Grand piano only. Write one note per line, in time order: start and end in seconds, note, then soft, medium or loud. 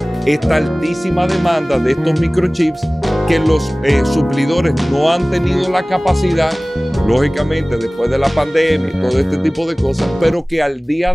0.00 0.42 A#2 medium
0.00 0.41 A#3 soft
0.00 0.47 D4 medium
0.00 0.44 G#4 medium
0.00 0.44 B4 medium
0.41 2.99 D#3 medium
0.41 2.99 A#3 medium
0.41 3.00 F4 medium
0.45 3.01 F#3 medium
0.45 3.01 C#5 medium
2.61 3.01 F5 medium
3.02 3.87 G#3 medium
3.02 3.90 D#4 medium
3.02 3.91 F#4 medium
3.02 3.91 A#4 medium
3.02 3.12 B4 medium
3.02 3.25 F#5 medium
3.12 3.95 C5 medium
3.27 3.46 G#5 medium
3.47 3.88 C6 medium
3.87 6.89 C#3 medium
3.87 6.90 G#3 medium
3.87 6.91 B3 medium
3.87 6.91 D#4 medium
3.92 6.92 F4 medium
3.92 6.92 B4 medium
6.92 9.94 F#3 medium
6.92 9.94 C#4 medium
6.92 9.95 F4 medium
6.96 9.96 G#4 medium
6.96 9.97 A#4 medium
9.98 10.33 F#3 medium
9.98 10.33 C#4 medium
9.98 10.33 F4 medium
9.98 10.33 G#4 medium
9.98 10.33 A#4 medium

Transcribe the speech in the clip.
esta altísima demanda de estos microchips que los eh, suplidores no han tenido la capacidad, lógicamente después de la pandemia y todo este tipo de cosas, pero que al día